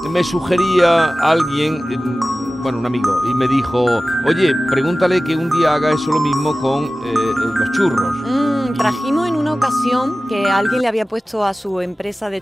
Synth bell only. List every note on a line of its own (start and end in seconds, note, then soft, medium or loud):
0.00 0.54 C#6 loud
0.58 0.77 D#6 medium
0.79 0.98 F6 medium
0.98 1.18 G6 medium
1.19 1.39 F6 medium
1.40 2.18 D#6 loud
2.22 3.00 C#6 loud
3.04 3.82 D#6 loud
3.87 4.06 F6 medium
4.08 4.27 G6 medium
4.27 4.47 G#6 medium
4.49 4.68 G6 medium
4.68 5.47 F6 medium
5.51 5.90 D#6 medium
5.92 6.12 C#6 medium
6.12 6.32 C6 medium
6.33 7.11 C#6 loud
7.16 7.35 D#6 medium
7.37 7.56 F6 medium
7.56 7.76 G6 medium
7.77 7.96 F6 medium
7.98 8.76 D#6 loud
8.79 9.58 C#6 loud
9.62 10.40 D#6 loud
10.45 10.64 F6 medium
10.65 10.81 G6 medium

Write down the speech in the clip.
me sugería alguien, mm, bueno, un amigo, y me dijo, oye, pregúntale que un día haga eso lo mismo con eh, eh, los churros. Mm, Y- trajimos en una ocasión que alguien le había puesto a su empresa de